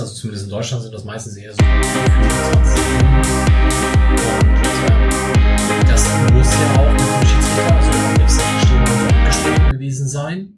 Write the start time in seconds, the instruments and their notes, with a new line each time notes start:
1.59 string section C2 C3 D#4 G4, clean electric guitar C3 G3 C4 D#4 G4, supersaw synth C4 D#4 G4, kick
1.83 open hi-hat
1.94 clean electric guitar C3 G3 C4 D#4 G4, supersaw synth C4 D#4 G4
2.06 kick
2.30 supersaw synth C4 D#4 A#4, open hi-hat
2.53 kick
2.75 clean electric guitar C3 G3 C4 D#4 G4, supersaw synth C4 D#4 G4, open hi-hat
3.00 kick
3.12 supersaw synth C4 D#4 G4
3.23 open hi-hat
3.46 clean electric guitar C3 G3 C4 D#4 G4, supersaw synth C4 D#4 G4, kick
3.70 open hi-hat
3.81 clean electric guitar C3 G3 C4 D#4 G4, supersaw synth C4 D#4 G4
3.94 kick
4.17 supersaw synth C4 D#4 A#4, open hi-hat
4.41 kick
4.63 clean electric guitar C3 G3 C4 D#4 G4, supersaw synth C4 D#4 G4, open hi-hat
4.88 kick
5.00 supersaw synth C4 D#4 G4
5.11 open hi-hat
5.34 clean electric guitar G#2 G#3 C4 D#4 G#4, string section G#2 D#3 C4 G#4, supersaw synth C4 D#4 G#4, kick
5.58 open hi-hat
5.69 clean electric guitar G#2 G#3 C4 D#4 G#4, supersaw synth C4 D#4 G#4
5.81 kick
6.05 supersaw synth C4 D#4 A#4, open hi-hat
6.28 kick
6.51 clean electric guitar G#2 G#3 C4 D#4 G#4, supersaw synth C4 D#4 G#4, open hi-hat
6.75 kick
6.87 supersaw synth C4 D#4 G#4
6.99 open hi-hat
7.21 clean electric guitar G#2 G#3 C4 D#4 G#4, supersaw synth C4 D#4 G#4, kick
7.45 open hi-hat
7.56 clean electric guitar G#2 G#3 C4 D#4 G#4, supersaw synth C4 D#4 G#4
7.69 kick
7.92 supersaw synth C4 D#4 A#4, open hi-hat
8.16 kick
8.38 clean electric guitar G#2 G#3 C4 D#4 G#4, open hi-hat
8.63 supersaw synth C4 D#4 A#4, kick
8.86 supersaw synth C4 D#4 A#4, open hi-hat
9.09 string section D#2 D#3 A#3 G4, clean electric guitar G3 A#3 D#4 G4, supersaw synth A#3 D#4 G4, kick
9.33 open hi-hat
9.43 clean electric guitar G3 A#3 D#4 G4, supersaw synth A#3 D#4 G4
9.56 kick